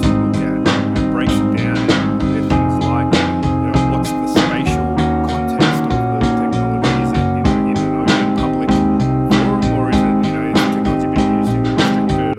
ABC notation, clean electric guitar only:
X:1
M:4/4
L:1/8
Q:1/4=97
K:Ab
V:1 name="Clean electric guitar"
[A,,G,CE] [G,CE] [A,,G,CE] [G,CE] [A,,G,CE] [G,CE] [A,,G,CE] [G,CE] | [F,CEA] [CEA] [F,CEA] [CEA] [F,CEA] [CEA] [F,CEA] [B,D_G] | [E,B,D_G] [B,DG] [E,B,DG] [B,DG] [E,B,DG] [B,DG] [E,B,DG] [B,DG] | [A,CEG] [CEG] [A,CEG] [CEG] [A,CEG] [CEG] [A,CEG] [CEG] |
[A,CEG] [CEG] [A,CEG] [CEG] [A,CEG] [CEG] [A,CEG] [CEG] |]